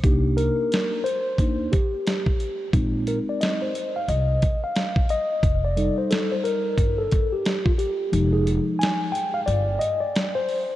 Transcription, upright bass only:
X:1
M:4/4
L:1/16
Q:"Swing 16ths" 1/4=89
K:Cm
V:1 name="Upright bass" clef=bass
C,,3 z4 z D,,2 z6 | B,,,3 z4 z C,,2 z6 | F,,,3 z4 z G,,,2 z6 | F,,,3 z4 z G,,,2 z6 |]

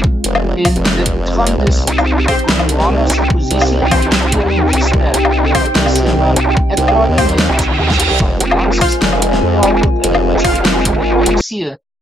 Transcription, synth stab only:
X:1
M:4/4
L:1/16
Q:"Swing 16ths" 1/4=147
K:Fm
V:1 name="Synth stab"
z16 | z6 [CGc] z8 z | z6 [CGc]8- [CGc]2- | [CGc]6 [CGc] z8 z |
z6 [CGc]8- [CGc]2 | z6 [Fcf] z8 z | z6 [Fcf]8- [Fcf]2 |]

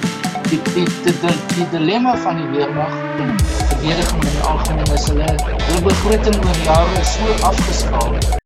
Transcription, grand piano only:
X:1
M:4/4
L:1/8
Q:1/4=143
K:Am
V:1 name="Grand piano"
[A,A]3 [A,A]3 [G,G]2- | [G,G]2 [E,E]3 [D,D]3 | z8 | z8 |
z8 |]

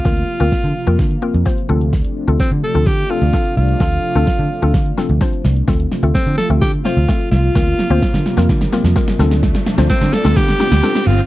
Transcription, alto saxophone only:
X:1
M:4/4
L:1/8
Q:1/4=128
K:Dm
V:1 name="Alto saxophone"
F4- F z3 | z2 C A G F2 F- | F4- F z3 | z2 C A G F2 F- |
F4- F z3 | z2 C A G3 F |]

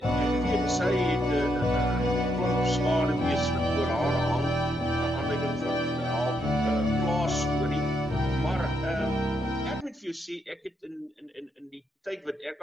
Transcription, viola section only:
X:1
M:4/4
L:1/8
Q:1/4=74
K:Em
V:1 name="Viola section"
D D D D D D D D | E E E E E E E E | E E E E E E E E |]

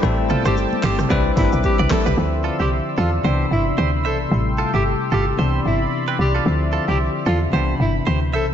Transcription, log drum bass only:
X:1
M:4/4
L:1/16
Q:"Swing 16ths" 1/4=112
K:C
V:1 name="Log drum bass" clef=bass
A,,,3 G,,,2 z G,,,2 C,,2 G,,, B,,, z C,, z C,, | D,,3 C,,2 z E,,2 C,,2 G,,,2 D,,2 B,,,2 | A,,,3 G,,,2 z G,,,2 C,,2 G,,,2 z2 C,,2 | D,,3 C,,2 z E,,2 C,,2 G,,,2 D,,2 B,,,2 |]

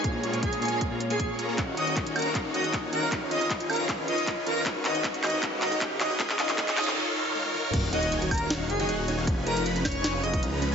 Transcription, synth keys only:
X:1
M:4/4
L:1/16
Q:1/4=156
K:Ebm
V:1 name="Synth keys"
[B,,B,FAd]3 [B,,B,FAd]2 z [B,,B,FAd] z2 [B,,B,FAd]3 [B,FAd]2 z2 | z16 | z16 | z16 |
z16 | z16 | z16 |]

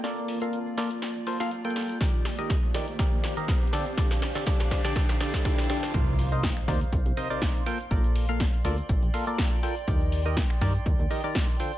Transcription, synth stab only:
X:1
M:4/4
L:1/16
Q:"Swing 16ths" 1/4=122
K:Eblyd
V:1 name="Synth stab"
[B,FABd]3 [B,FABf] z2 [B,FABd] z3 [B,FABc] [B,FABf] z [B,FABg]3 | [E,EGBd]3 [E,EGBe] z2 [E,EGBd] z [E,EGBd]3 [E,EGBe] z2 [D,DGAd] z | [D,DGAd]3 [D,DGAd] [D,DGAd]3 [D,DGAd] [D,DGAd]2 [D,DGAd]2 [D,DGAd]2 [D,DGAd]2 | [C,EBcd]3 [C,EBce] z2 [C,EBcd] z3 [C,EBce] [C,EBcd]3 [B,FABg] z |
[B,FABd]3 [B,FABf] z2 [B,FABd] z3 [B,FABf] [B,FABd]3 [FABg] z | [E,EGBd]3 [E,EGBe] z2 [E,EGBd] z3 [E,EGBe] [E,EGBd]3 [D,FAcg] z |]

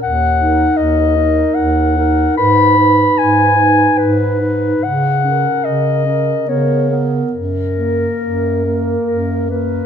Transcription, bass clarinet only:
X:1
M:3/4
L:1/8
Q:1/4=72
K:F#
V:1 name="Bass clarinet" clef=bass
D,,2 D,,2 D,,2 | G,,2 G,,2 G,,2 | C,2 C,2 C,2 | F,,2 F,,2 F,,2 |]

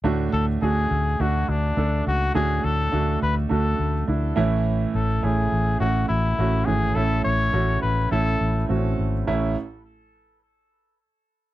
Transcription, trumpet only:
X:1
M:4/4
L:1/8
Q:1/4=104
K:A
V:1 name="Trumpet"
z A G2 F D2 F | G A2 B A2 z2 | z A G2 F E2 G | A c2 B A2 z2 |
z8 |]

